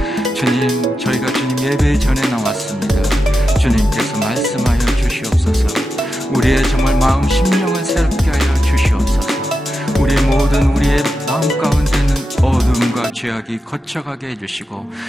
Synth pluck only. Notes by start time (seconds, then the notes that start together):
0.25 B4
0.47 G#4
0.61 G#4
2.46 E5
3.26 D5
3.34 D5
3.48 E5
4.22 E5
4.44 B4
5.99 E5
6.79 D5
6.87 D5
7.30 B4
7.53 G#4
7.67 G#4
9.51 E5
10.32 D5
10.40 D5
10.54 E5
11.28 E5
11.50 B4
13.04 E5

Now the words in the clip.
주님, 저희가 주님 예배 전에 나왔습니다. 주님께서 말씀하여 주시옵소서. 우리의 정말 마음, 심령을 새롭게 하여 주시옵소서. 우리의 모든 우리의 마음 가운데 있는 어둠과 죄악이 거쳐가게 해주시고,